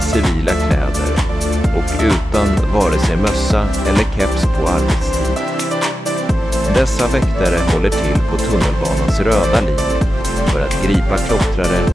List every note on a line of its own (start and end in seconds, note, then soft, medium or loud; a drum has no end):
0.00 0.11 D2 loud
0.00 2.53 D3 medium
0.00 0.10 F3 medium
0.00 2.54 F3 medium
0.00 0.10 A3 medium
0.00 2.53 A3 medium
0.00 0.10 D4 medium
0.00 0.69 F4 medium
0.00 0.10 A4 medium
0.00 2.53 A4 medium
0.00 0.10 F5 loud
0.00 open hi-hat loud
0.00 shaker medium
0.13 0.45 D2 loud
0.13 0.31 F3 loud
0.13 0.31 A3 medium
0.13 0.31 D4 medium
0.13 0.31 A4 medium
0.13 0.31 E5 loud
0.13 open hi-hat medium
0.13 shaker soft
0.25 kick loud
0.25 clap loud
0.25 closed hi-hat medium
0.25 shaker soft
0.48 0.69 D2 loud
0.48 0.68 F3 medium
0.48 0.68 A3 medium
0.48 0.68 D4 medium
0.48 0.68 A4 medium
0.48 0.68 E5 loud
0.48 open hi-hat loud
0.48 shaker medium
0.60 closed hi-hat medium
0.60 shaker soft
0.71 0.92 D2 loud
0.71 0.91 F3 medium
0.71 0.91 A3 medium
0.71 0.91 D4 medium
0.71 0.91 A4 medium
0.71 0.91 D5 loud
0.71 kick loud
0.71 closed hi-hat medium
0.71 shaker soft
0.94 1.27 D2 loud
0.94 1.26 F3 medium
0.94 1.26 A3 medium
0.94 1.26 D4 medium
0.94 1.26 A4 medium
0.94 1.26 D5 medium
0.94 open hi-hat loud
0.94 shaker medium
1.06 closed hi-hat medium
1.06 shaker soft
1.18 kick loud
1.18 clap loud
1.18 closed hi-hat medium
1.18 shaker soft
1.29 1.62 D2 loud
1.29 1.61 F3 medium
1.29 1.61 A3 medium
1.29 1.61 D4 medium
1.29 1.61 A4 medium
1.29 1.61 D5 medium
1.41 open hi-hat loud
1.41 shaker medium
1.53 closed hi-hat medium
1.53 shaker soft
1.64 1.97 D2 loud
1.64 1.96 F3 medium
1.64 1.96 A3 medium
1.64 1.96 D4 medium
1.64 1.96 A4 medium
1.64 1.96 F5 medium
1.64 1.96 F5 loud
1.64 kick loud
1.64 closed hi-hat medium
1.64 shaker soft
1.88 open hi-hat loud
1.88 shaker medium
1.99 2.32 D2 loud
1.99 2.17 F3 loud
1.99 2.17 A3 medium
1.99 2.17 D4 medium
1.99 2.17 A4 medium
1.99 2.17 E5 loud
1.99 closed hi-hat medium
1.99 shaker soft
2.11 kick loud
2.11 clap loud
2.11 closed hi-hat medium
2.11 shaker soft
2.34 2.55 D2 loud
2.34 2.54 F3 medium
2.34 2.54 A3 medium
2.34 2.54 D4 medium
2.34 2.54 A4 medium
2.34 2.54 E5 loud
2.34 open hi-hat loud
2.34 shaker medium
2.46 closed hi-hat medium
2.46 shaker soft
2.57 2.78 C2 loud
2.57 11.92 C3 medium
2.57 2.77 E3 medium
2.57 9.97 E3 medium
2.57 6.26 G3 medium
2.57 2.77 C4 medium
2.57 2.77 D4 medium
2.57 4.41 D4 medium
2.57 2.77 G4 medium
2.57 6.26 G4 medium
2.57 2.77 C5 loud
2.57 kick loud
2.57 closed hi-hat medium
2.57 shaker soft
2.80 3.13 C2 loud
2.80 3.13 E3 medium
2.80 3.13 C4 medium
2.80 3.13 D4 medium
2.80 3.13 G4 medium
2.80 3.13 C5 medium
2.80 open hi-hat loud
2.80 shaker medium
2.92 closed hi-hat medium
2.92 shaker soft
3.04 kick loud
3.04 clap loud
3.04 closed hi-hat medium
3.04 shaker soft
3.15 3.48 C2 loud
3.15 3.47 E3 medium
3.15 3.47 C4 medium
3.15 3.47 D4 medium
3.15 3.47 G4 medium
3.15 3.47 C5 medium
3.27 finger snap medium
3.27 open hi-hat loud
3.27 shaker medium
3.39 closed hi-hat medium
3.39 shaker soft
3.50 3.83 C2 loud
3.50 3.82 E3 medium
3.50 3.82 C4 medium
3.50 3.82 D4 medium
3.50 3.82 G4 medium
3.50 3.82 E5 loud
3.50 kick loud
3.50 closed hi-hat medium
3.50 shaker soft
3.73 open hi-hat loud
3.73 shaker medium
3.85 4.18 C2 loud
3.85 4.03 E3 loud
3.85 4.03 C4 medium
3.85 4.03 D4 medium
3.85 4.03 G4 medium
3.85 4.03 D5 loud
3.85 open hi-hat medium
3.85 shaker soft
3.97 kick loud
3.97 clap loud
3.97 closed hi-hat medium
3.97 shaker soft
4.20 4.41 C2 loud
4.20 4.40 E3 loud
4.20 4.40 C4 medium
4.20 4.40 D4 medium
4.20 4.40 G4 medium
4.20 4.40 D5 loud
4.20 open hi-hat loud
4.20 shaker medium
4.32 closed hi-hat medium
4.32 shaker soft
4.43 4.64 C2 loud
4.43 4.63 E3 medium
4.43 4.63 C4 medium
4.43 4.63 D4 medium
4.43 9.97 E4 medium
4.43 4.63 G4 medium
4.43 4.63 C5 loud
4.43 kick loud
4.43 closed hi-hat medium
4.43 shaker soft
4.55 closed hi-hat soft
4.66 4.99 C2 loud
4.66 4.99 E3 medium
4.66 4.99 C4 medium
4.66 4.99 D4 medium
4.66 4.99 G4 medium
4.66 4.99 C5 medium
4.66 open hi-hat loud
4.66 shaker medium
4.78 closed hi-hat medium
4.78 shaker soft
4.90 kick loud
4.90 clap loud
4.90 closed hi-hat medium
4.90 shaker soft
5.01 5.34 C2 loud
5.01 5.33 E3 medium
5.01 5.33 C4 medium
5.01 5.33 D4 medium
5.01 5.33 G4 medium
5.01 5.33 C5 medium
5.01 closed hi-hat soft
5.13 open hi-hat loud
5.13 shaker medium
5.25 closed hi-hat medium
5.25 shaker soft
5.36 5.68 E3 medium
5.36 5.68 C4 medium
5.36 5.68 D4 medium
5.36 5.68 G4 medium
5.36 5.68 E5 loud
5.36 closed hi-hat medium
5.36 shaker soft
5.48 closed hi-hat soft
5.59 finger snap medium
5.59 open hi-hat loud
5.59 shaker medium
5.71 5.89 E3 loud
5.71 5.89 C4 medium
5.71 5.89 D4 medium
5.71 5.89 G4 medium
5.71 5.89 D5 loud
5.71 closed hi-hat medium
5.71 shaker soft
5.83 clap loud
5.83 closed hi-hat medium
5.83 shaker soft
6.06 6.26 E3 loud
6.06 6.27 C4 medium
6.06 6.26 D4 medium
6.06 6.26 G4 medium
6.06 6.26 D5 loud
6.06 open hi-hat loud
6.06 shaker medium
6.18 closed hi-hat medium
6.18 shaker soft
6.29 6.50 A1 loud
6.29 6.49 E3 medium
6.29 11.92 A3 medium
6.29 6.49 A3 medium
6.29 6.49 C4 medium
6.29 11.83 A4 medium
6.29 6.49 A4 medium
6.29 6.49 C5 loud
6.29 kick loud
6.29 closed hi-hat medium
6.29 shaker soft
6.52 6.85 A1 loud
6.52 6.85 E3 medium
6.52 6.85 A3 medium
6.52 6.85 C4 medium
6.52 6.85 A4 medium
6.52 6.85 C5 medium
6.52 open hi-hat loud
6.52 ride medium
6.52 shaker medium
6.64 6.75 D5 loud
6.64 closed hi-hat medium
6.64 shaker soft
6.76 kick loud
6.76 clap loud
6.76 closed hi-hat medium
6.76 shaker soft
6.87 7.20 A1 loud
6.87 7.19 E3 medium
6.87 7.19 A3 medium
6.87 7.19 C4 medium
6.87 7.19 A4 medium
6.87 7.19 C5 medium
6.99 finger snap medium
6.99 open hi-hat loud
6.99 ride medium
6.99 shaker medium
7.11 closed hi-hat medium
7.11 shaker soft
7.22 7.55 A1 loud
7.22 7.54 E3 medium
7.22 7.54 A3 medium
7.22 7.54 C4 medium
7.22 7.54 A4 medium
7.22 7.54 E5 loud
7.22 kick loud
7.22 closed hi-hat medium
7.22 shaker soft
7.34 7.45 D5 loud
7.45 open hi-hat loud
7.45 ride medium
7.45 shaker medium
7.57 7.90 A1 loud
7.57 7.75 E3 loud
7.57 7.75 A3 medium
7.57 7.75 C4 medium
7.57 7.75 A4 medium
7.57 7.75 D5 loud
7.57 open hi-hat medium
7.57 shaker soft
7.68 7.78 A4 medium
7.68 kick loud
7.68 clap loud
7.68 closed hi-hat medium
7.68 shaker soft
7.80 7.88 A4 medium
7.92 8.13 A1 loud
7.92 8.12 E3 medium
7.92 8.12 A3 medium
7.92 8.12 C4 medium
7.92 8.12 A4 medium
7.92 8.00 A4 medium
7.92 8.12 D5 loud
7.92 open hi-hat loud
7.92 ride medium
7.92 shaker medium
8.04 closed hi-hat medium
8.04 shaker soft
8.15 8.36 A1 loud
8.15 8.35 E3 medium
8.15 8.35 A3 medium
8.15 8.35 C4 medium
8.15 8.35 A4 medium
8.15 8.35 C5 loud
8.15 kick loud
8.15 closed hi-hat medium
8.15 shaker soft
8.38 8.71 A1 loud
8.38 8.71 E3 medium
8.38 8.71 A3 medium
8.38 8.71 C4 medium
8.38 8.71 A4 medium
8.38 8.71 C5 medium
8.38 open hi-hat loud
8.38 ride medium
8.38 shaker medium
8.50 8.58 D5 medium
8.50 closed hi-hat medium
8.50 shaker soft
8.62 8.69 D5 medium
8.62 kick loud
8.62 clap loud
8.62 closed hi-hat medium
8.62 shaker soft
8.73 9.06 A1 loud
8.73 9.06 E3 medium
8.73 9.06 A3 medium
8.73 9.06 C4 medium
8.73 9.05 A4 medium
8.73 9.06 C5 medium
8.85 open hi-hat loud
8.85 ride medium
8.85 shaker medium
8.97 closed hi-hat medium
8.97 shaker soft
9.08 9.41 A1 loud
9.08 9.40 E3 medium
9.08 9.40 A3 medium
9.08 9.40 C4 medium
9.08 9.40 A4 medium
9.08 9.40 E5 loud
9.08 9.20 E5 medium
9.08 9.40 E5 loud
9.08 kick loud
9.08 closed hi-hat medium
9.08 shaker soft
9.31 9.97 C5 loud
9.31 open hi-hat loud
9.31 ride medium
9.31 shaker medium
9.43 9.76 A1 loud
9.43 9.61 E3 loud
9.43 9.61 A3 medium
9.43 9.61 C4 medium
9.43 9.61 A4 medium
9.43 9.61 D5 loud
9.43 closed hi-hat medium
9.43 shaker soft
9.55 kick loud
9.55 clap loud
9.55 closed hi-hat medium
9.55 shaker soft
9.78 9.99 A1 loud
9.78 9.98 E3 medium
9.78 9.98 A3 medium
9.78 9.98 C4 medium
9.78 9.98 A4 medium
9.78 9.98 D5 loud
9.78 open hi-hat loud
9.78 ride medium
9.78 shaker medium
9.90 closed hi-hat medium
9.90 shaker soft
10.01 10.22 F1 loud
10.01 10.21 F3 medium
10.01 11.92 G3 medium
10.01 10.21 A3 medium
10.01 10.21 C4 medium
10.01 11.92 F4 medium
10.01 10.21 G4 medium
10.01 10.21 C5 loud
10.01 kick loud
10.01 closed hi-hat medium
10.01 shaker soft
10.24 10.57 F1 loud
10.24 10.57 F3 medium
10.24 10.57 A3 medium
10.24 10.57 C4 medium
10.24 10.57 G4 medium
10.24 10.57 C5 medium
10.24 open hi-hat loud
10.24 ride medium
10.24 shaker medium
10.36 10.48 D5 loud
10.36 closed hi-hat medium
10.36 shaker soft
10.48 kick loud
10.48 clap loud
10.48 closed hi-hat medium
10.48 shaker soft
10.59 10.92 F1 loud
10.59 10.91 F3 medium
10.59 10.91 A3 medium
10.59 10.91 C4 medium
10.59 10.91 G4 medium
10.59 10.91 C5 medium
10.71 finger snap medium
10.71 open hi-hat loud
10.71 ride medium
10.71 shaker medium
10.83 closed hi-hat medium
10.83 shaker soft
10.94 11.27 F1 loud
10.94 11.26 F3 medium
10.94 11.26 A3 medium
10.94 11.26 C4 medium
10.94 11.26 G4 medium
10.94 11.26 F5 loud
10.94 kick loud
10.94 closed hi-hat medium
10.94 shaker soft
11.06 11.17 D5 medium
11.18 open hi-hat loud
11.18 ride medium
11.18 shaker medium
11.29 11.62 F1 loud
11.29 11.47 F3 loud
11.29 11.47 A3 medium
11.29 11.47 C4 medium
11.29 11.47 G4 medium
11.29 11.47 D5 loud
11.29 open hi-hat medium
11.29 shaker soft
11.41 11.50 A4 medium
11.41 kick loud
11.41 clap loud
11.41 closed hi-hat medium
11.41 shaker soft
11.64 11.85 F1 loud
11.64 11.84 F3 loud
11.64 11.85 A3 medium
11.64 11.85 C4 medium
11.64 11.85 G4 medium
11.64 11.85 D5 loud
11.64 open hi-hat loud
11.64 ride medium
11.64 shaker medium
11.76 11.87 A4 medium
11.76 closed hi-hat medium
11.76 shaker soft
11.87 11.92 F1 loud
11.87 11.92 F3 medium
11.87 11.92 A3 medium
11.87 11.92 C4 medium
11.87 11.92 G4 medium
11.87 11.92 C5 loud
11.87 kick loud
11.87 closed hi-hat medium
11.87 shaker soft